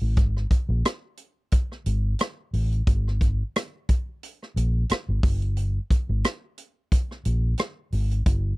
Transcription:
0.02 fingered electric bass A1
0.17 fingered electric bass G#1, kick, closed hi-hat
0.37 cross-stick
0.51 kick, closed hi-hat
0.69 fingered electric bass A#1
0.85 cross-stick, closed hi-hat
1.17 closed hi-hat
1.52 kick, closed hi-hat
1.72 cross-stick
1.86 fingered electric bass G#1, closed hi-hat
2.19 cross-stick, closed hi-hat
2.53 fingered electric bass A1, open hi-hat
2.72 closed hi-hat
2.87 fingered electric bass G#1, kick, closed hi-hat
3.08 cross-stick
3.21 kick, closed hi-hat
3.56 cross-stick, closed hi-hat
3.89 kick, closed hi-hat
4.23 closed hi-hat
4.43 cross-stick
4.56 fingered electric bass A#1, closed hi-hat
4.89 muted fingered electric bass stroke, cross-stick, closed hi-hat
5.09 fingered electric bass G#1
5.23 fingered electric bass G1, kick, open hi-hat
5.42 closed hi-hat
5.57 closed hi-hat
5.91 kick, closed hi-hat
6.09 fingered electric bass G#1
6.24 cross-stick, closed hi-hat
6.58 closed hi-hat
6.92 kick, closed hi-hat
7.11 cross-stick
7.25 fingered electric bass A#1, closed hi-hat
7.58 cross-stick, closed hi-hat
7.92 fingered electric bass G#1, open hi-hat
8.11 closed hi-hat
8.26 fingered electric bass G1, kick, closed hi-hat

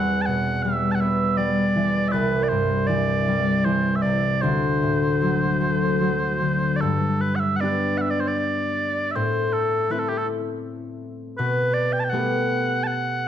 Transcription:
Already playing: harp E2 C4 E4, bagpipes F#5
0.21 bagpipes A5
0.26 harp B2, bagpipes F#5
0.63 harp G3, bagpipes E5
0.91 bagpipes F#5 A5
1.01 harp B3, bagpipes E5
1.37 harp G3, bagpipes D5
1.76 harp E3
2.08 bagpipes B4 E5
2.13 harp C2
2.43 bagpipes D5
2.49 harp G2, bagpipes C5
2.87 harp E3, bagpipes D5
3.28 harp G3
3.65 harp E3, bagpipes C5
3.96 bagpipes E5
4.02 harp C3, bagpipes D5
4.41 harp D2, bagpipes C5
4.83 harp A2
5.22 harp F#3
5.61 harp A3
6.01 harp F#3
6.41 harp D3
6.76 bagpipes D5
6.81 harp G2, bagpipes A4
7.21 bagpipes B4
7.36 bagpipes F#5
7.40 bagpipes E5
7.56 harp B3, bagpipes F#5
7.61 harp D4 G4, bagpipes D5
7.98 bagpipes E5 F#5
8.11 bagpipes D5
8.20 bagpipes C5
8.28 bagpipes D5
8.38 bagpipes D5
9.11 bagpipes E5
9.15 harp A2, bagpipes C5
9.53 bagpipes A4
9.90 harp A3 C4 E4, bagpipes B4
9.99 bagpipes A4
10.09 bagpipes G4
10.18 bagpipes A4
11.38 harp B2, bagpipes B4
11.74 bagpipes D5
11.93 bagpipes G5
12.00 bagpipes A5
12.04 bagpipes G5
12.10 harp A3 B3, bagpipes F#5
12.14 harp G4
12.83 bagpipes F#5 A5

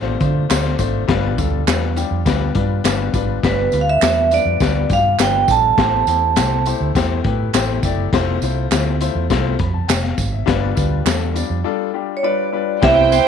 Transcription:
Already playing: fingered electric bass A1, grand piano A3 D4 F4 C5
0.19 fingered electric bass D3, grand piano A3 D4 F4 C5, kick, closed hi-hat, tambourine
0.49 fingered electric bass D2, grand piano A3 D4 F4 C5, snare, clap, closed hi-hat, tambourine
0.65 snare
0.78 fingered electric bass G#1, grand piano A3 D4 F4 C5, kick, closed hi-hat, tambourine
1.08 fingered electric bass G1, grand piano G3 D4 F4 B4, kick, snare, closed hi-hat
1.37 fingered electric bass D2, grand piano G3 D4 F4 A4, kick, closed hi-hat, tambourine
1.67 fingered electric bass E2, grand piano G3 D4 F4 B4, snare, clap, closed hi-hat, tambourine
1.96 grand piano G3 D4 F4 G4, closed hi-hat, tambourine
2.11 fingered electric bass F2
2.25 fingered electric bass D2, grand piano G3 D4 F4 B4, kick, snare, closed hi-hat, tambourine
2.55 fingered electric bass G2, grand piano G3 D4 F4 B4, kick, closed hi-hat
2.84 fingered electric bass G1, grand piano G3 D4 F4 B4, snare, clap, closed hi-hat, tambourine
3.13 fingered electric bass G#1, grand piano G3 D4 F4 B4, kick, closed hi-hat, tambourine
3.43 fingered electric bass G1, grand piano G3 D4 F4 B4, vibraphone B4, kick, snare, closed hi-hat, tambourine
3.72 fingered electric bass D2, grand piano G3 D4 F4 B4, closed hi-hat, tambourine
3.81 vibraphone F5
3.89 vibraphone E5
4.02 fingered electric bass E2, grand piano G3 D4 F4 B4, snare, clap, closed hi-hat, tambourine
4.31 grand piano G3 D4 F4 B4, vibraphone D5, closed hi-hat, tambourine
4.45 fingered electric bass F2
4.60 fingered electric bass D2, grand piano G3 D4 F4 B4, kick, snare, closed hi-hat, tambourine
4.90 fingered electric bass G2, grand piano G3 D4 F4 G4, vibraphone F5, kick, closed hi-hat, tambourine
5.19 fingered electric bass G1, grand piano G3 D4 F4 B4, vibraphone G5, snare, clap, closed hi-hat, tambourine
5.48 fingered electric bass A#1, grand piano G3 D4 F4 A4, vibraphone A5, kick, closed hi-hat, tambourine
5.78 fingered electric bass A1, grand piano A3 E4 G4 C5, kick, snare, closed hi-hat, tambourine
6.07 fingered electric bass E2, grand piano A3 E4 G4 C5, closed hi-hat, tambourine
6.36 fingered electric bass C2, grand piano A3 E4 G4 C5, snare, clap, closed hi-hat, tambourine
6.66 grand piano A3 E4 G4 C5, closed hi-hat, tambourine
6.81 fingered electric bass D2
6.95 fingered electric bass E2, grand piano A3 E4 G4 C5, kick, snare, closed hi-hat, tambourine
7.24 fingered electric bass A2, grand piano A3 E4 G4 B4, kick, closed hi-hat
7.53 fingered electric bass A1, grand piano A3 E4 G4 C5, snare, clap, closed hi-hat, tambourine
7.83 fingered electric bass F#1, grand piano A3 E4 G4 D5, kick, closed hi-hat, tambourine
8.13 fingered electric bass F1, grand piano A3 E4 F4 C5, kick, snare, closed hi-hat, tambourine
8.42 fingered electric bass C2, grand piano A3 E4 F4 C5, closed hi-hat, tambourine
8.71 fingered electric bass D2, grand piano A3 E4 F4 C5, snare, clap, closed hi-hat, tambourine
9.01 grand piano A3 E4 F4 C5, closed hi-hat, tambourine
9.15 fingered electric bass E2
9.30 fingered electric bass C2, grand piano A3 E4 F4 C5, kick, snare, closed hi-hat, tambourine
9.59 fingered electric bass F2, grand piano B5, kick, closed hi-hat
9.74 grand piano A5
9.88 fingered electric bass F1, grand piano G5, snare, clap, closed hi-hat, tambourine
10.03 grand piano F5, snare
10.18 fingered electric bass G#1, kick, closed hi-hat, tambourine
10.32 grand piano E5
10.46 fingered electric bass G1, grand piano G3 D4 F4 B4, kick, snare, closed hi-hat, tambourine
10.75 fingered electric bass D2, grand piano G3 D4 F4 B4, kick, closed hi-hat, tambourine
11.05 fingered electric bass E2, grand piano G3 D4 F4 A4, snare, clap, closed hi-hat, tambourine
11.34 grand piano G3 D4 F4 D5, closed hi-hat, tambourine
11.50 fingered electric bass F2
11.64 grand piano G3 D4 F4 A4
11.94 grand piano G3 D4 F4 G4
12.17 vibraphone C#5
12.23 grand piano G3 D4 F4 B4, vibraphone D5
12.52 grand piano G3 D4 F4 B4
12.82 fingered electric bass C2, grand piano B3 C4 E4 G4 C5, string section E4 C5 G5, vibraphone E5, kick, snare, closed hi-hat
13.12 grand piano B3 C4 E4 G4 C5, vibraphone C5, closed hi-hat, tambourine

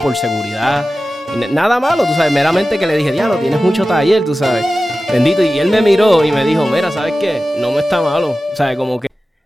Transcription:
0.00 oud F4, violin F5
0.62 oud D4
0.67 oud C#4, violin D5
0.76 oud D4
0.96 violin C#5
1.27 oud C#4, violin C#5
1.83 violin G5
1.90 oud F4, violin F5
2.53 oud D4, violin D5
2.81 violin E5
2.90 violin D5
2.99 violin C#5
3.08 violin D5
3.17 oud A#3, violin A#4
3.24 violin C#5
3.33 oud A#3
3.37 violin A#4
3.44 oud A#3
3.51 oud A3, violin A4
3.83 oud A3, violin A4
4.43 oud F4, violin F5
4.89 oud D4
4.94 oud E4
5.07 oud D4, violin D5
5.69 oud A#3, violin A#4
6.19 oud A3, violin A4
6.26 violin A#4
6.30 oud A3, violin A4
6.65 violin C#5
6.97 oud D4, violin D5

